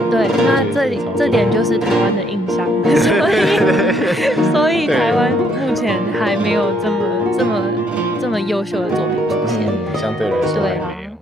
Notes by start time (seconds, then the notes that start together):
0.00 F3 A#3 D4 F4 A#4
0.18 A#3 D4 F4
0.24 D3 F3 A#3 D4 A#4
0.28 D3 F3 A#3 D4 F4 A#4
0.33 D3 F3 A#3 D4 F4 A#4
0.37 A#2 D3 F3 A#3 D4 F4 A#4
0.57 muted nylon-string guitar stroke
0.94 F3 A#3 D4 F4 A#4
1.14 F3 A#3 D4 A#4
1.32 A#2 D3 F3 A#3 D4 F4 A#4
1.51 F3 A#3 D4 F4 A#4
1.70 A#3 D4 F4
1.80 D3 F3 A#3 D4 F4 A#4
1.85 D3 F3 A#3 D4 F4 A#4
1.89 A#2 D3 F3 A#3 D4 F4 A#4
2.09 muted nylon-string guitar stroke
2.47 F3 A#3 D4 F4 A#4
2.66 F3 A#3 D4 A#4
2.84 D#3 F#3 A#3 D#4 F#4 A#4
3.03 A#3 D#4 F#4 A#4
3.21 A#3 D#4 F#4, muted nylon-string guitar stroke
3.27 D#3 A#3 D#4 F#4
3.32 D#3 A#3 D#4 F#4
3.36 D#3 A#3 D#4 F#4
3.41 D#3 A#3 D#4 F#4 A#4
3.59 D#3 F#3 A#3 D#4 A#4, muted nylon-string guitar stroke
3.79 A#3 D#4 F#4 A#4
3.98 D#3 A#3 D#4 F#4, muted nylon-string guitar stroke
4.17 A#3 D#4 F#4 A#4
4.36 D#3 F#3 A#3 D#4 F#4 A#4
4.54 A#3 D#4 F#4 A#4
4.74 A#3 D#4 F#4, muted nylon-string guitar stroke
4.79 D#3 A#3 D#4 F#4
4.84 D#3 A#3 D#4 F#4
4.89 D#3 A#3 D#4 F#4
4.93 D#3 A#3 D#4 F#4 A#4
5.11 D#3 F#3 A#3 D#4 A#4, muted nylon-string guitar stroke
5.30 A#3 D#4 F#4 A#4
5.39 F4 F#4
5.45 F4
5.49 D#3 A#3 D#4 F#4, muted nylon-string guitar stroke
5.68 A#3 D#4 F#4 A#4
5.77 D#5
5.87 A#2 F3 A#3 D4 F4 D5
6.05 A#3 D4 F4
6.14 A#4
6.25 A#3 D4 F4 D5
6.30 F3 A#3 D4 F4
6.35 F3 A#3 D4 F4
6.39 F3 A#3 D4 F4
6.44 A#2 F3 A#3 D4 F4
6.51 A#4
6.63 G#4, muted nylon-string guitar stroke
6.82 F3
6.86 A#4
7.00 G#4
7.20 A#3 D4 F4
7.26 F#4
7.38 A#2 F3 A#3 D4 F4
7.58 A#3 D4 F4
7.77 A#3 D4 F4
7.87 F3 A#3 D4 F4
7.91 F3 A#3 D4 F4
7.96 A#2 F3 A#3 D4 F4
8.14 D4, muted nylon-string guitar stroke
8.34 F3
8.71 A#3 D4 F4
8.84 G#4
8.89 D#3 A#3 D#4 F#4
9.09 A#3 D#4 F#4
9.18 A#4
9.28 D#3 A#3 D#4 F#4 D5
9.47 A#3 D#4 F#4 D#5
9.66 D5, muted nylon-string guitar stroke
9.86 D#3
9.94 D#5
10.06 F#4
10.23 A#3 D#4 F#4
10.31 B4
10.41 D#3 A#3 D#4 F#4 A#4
10.61 A#3 D#4 F#4
10.80 D#3 A#3 D#4 F#4